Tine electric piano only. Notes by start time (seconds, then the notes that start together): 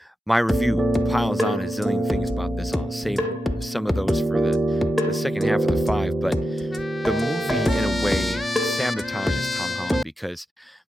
0.49 A#2 A#3 C4 A4 D5
0.77 A#2 A#3 C4 A4 D5
1.84 A#2 A#3 C4 A4 F5
4.07 D#3 A#3 F4 G4 D5
4.33 D#3 A#3 F4 G4 D5
5.41 D#3 A#3 F4 G4 B4
5.50 C5
7.05 A#4 G5
7.22 A4 F5
7.49 F4 D5
7.66 A#2 A#3 C4 C#5 A5
7.76 D5
9.90 A#2 A#3 C4 C5 A5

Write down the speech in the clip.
my review piles on a zillion things about this. I'll save some of those for the the second half of the five but the movie in a way sabotages Tom Holland because